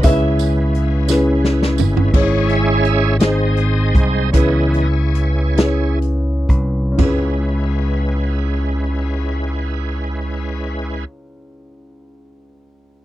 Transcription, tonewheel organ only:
<<
  \new Staff \with { instrumentName = "Tonewheel organ" } { \time 6/8 \key cis \minor \tempo 4. = 46 <gis cis' dis' e' b'>2. | <e' gis' cis''>8 <gis' cis'' e''>4 <gis' bis' dis''>4. | <e' gis' cis''>2 r4 | <gis cis' e' b'>2.~ |
<gis cis' e' b'>2. | }
  \new Staff \with { instrumentName = "Tonewheel organ" } { \time 6/8 \key cis \minor r2. | <gis cis'>4. <gis bis dis'>4. | <e b dis''>8 r2 r8 | r2. |
r2. | }
>>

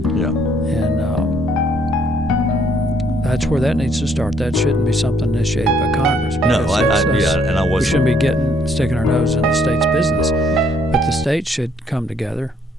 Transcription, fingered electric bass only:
\new Staff \with { instrumentName = "Fingered electric bass" } { \clef bass \time 6/8 \key gis \minor \tempo 4. = 53 dis,4. dis,4. | gis,,4. dis,4. | gis,,4. dis,4. | cis,4. dis,4. |
dis,4. dis,4. | }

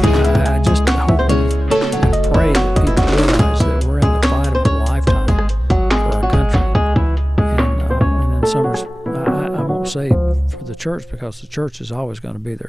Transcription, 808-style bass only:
\new Staff \with { instrumentName = "808-style bass" } { \clef bass \time 4/4 \key cis \minor \tempo 4 = 143 cis,8. cis,8. cis,4 cis,4. | r8. fis,,8. fis,,4 fis,,8 fis,,4 | cis,8 cis,4 cis,4. cis,4 | gis,,8 gis,,8. bis,,16 gis,,4. gis,,8 gis,,8 |
cis,8 cis,4 cis,4. cis,4 | r1 | cis,4 r2. | }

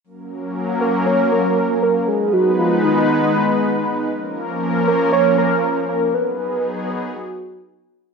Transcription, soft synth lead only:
\new Staff \with { instrumentName = "Soft synth lead" } { \time 4/4 \key fis \major \tempo 4 = 118 r4. ais'8 cis''8 ais'4 ais'8 | gis'8 fis'8 eis'8 dis'2 r8 | r4. ais'8 cis''8 ais'4 ais'8 | b'4. b'8 fis'4. r8 | }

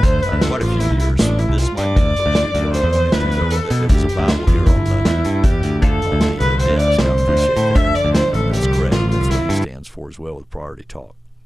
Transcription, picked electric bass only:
\new Staff \with { instrumentName = "Picked electric bass" } { \clef bass \time 5/4 \key d \dorian \tempo 4 = 155 d,8 r16 d,8 r16 a,,8. c,8. a,,8. c,8 r16 g,8 | d,8 r16 d,8 r16 d,8. e,8. d,8. e,8 r16 b,8 | d,8 r16 d,8 r16 e,8. g,,8. e,8 g,8 e,8 d,8 | d,8 r16 d,8 r16 c,8. d,8. c,8. d,8 r16 a,8 |
d,8 r16 d,8 r16 a,,8. c,8. a,,8. c,8 r16 g,8 | }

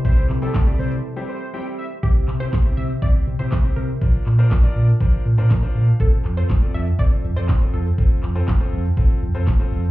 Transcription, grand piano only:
\new Staff \with { instrumentName = "Grand piano" } { \time 4/4 \key f \major \tempo 4 = 121 << { r1 | r1 | r2. bes''8 f''8 | r1 |
r1 | } \\ { <g c' e' g' c''>8 r16 <g c' e' g' c''>16 r16 <g c' e' g' d''>8 r8 <g c' e' g' c''>8 r16 <g c' e' g' c''>8 r8 | <c' e' g' c''>8 r16 <c' e' g' c''>16 r16 <c' e' g' c''>8 r16 <c' e' g' c''>8 r16 <c' e' g' c''>16 r16 <c' e' g' c''>8 r16 | <d' f' bes' c''>8 r16 <d' f' bes' c''>16 r16 <d' f' bes' d''>8 r16 <d' f' bes' c''>8 r16 <d' f' bes' c''>16 r16 <d' f' bes' c''>8 r16 | <c' f' a' c''>8 r16 <c' f' a' c''>16 r16 <c' f' a' d''>8 r16 <c' f' a' c''>8 r16 <c' f' a' d''>16 r16 <c' f' a' c''>8 r16 |
<c' f' a' c''>8 r16 <c' f' a' c''>16 r16 <c' f' a' c''>8 r16 <c' f' a' c''>8 r16 <c' f' a' c''>16 r16 <c' f' a' c''>8 r16 | } >> }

